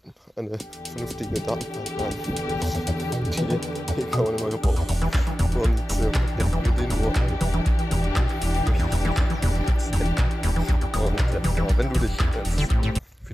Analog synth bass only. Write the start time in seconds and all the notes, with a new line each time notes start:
4.89 E1
5.39 E1
5.89 E1
6.40 E1
6.90 E1
7.41 E1
7.91 E1
8.42 E1
8.92 E1
9.42 E1
9.93 E1
10.43 E1
10.94 E1
11.44 E1
11.95 E1
12.45 E1
12.95 A1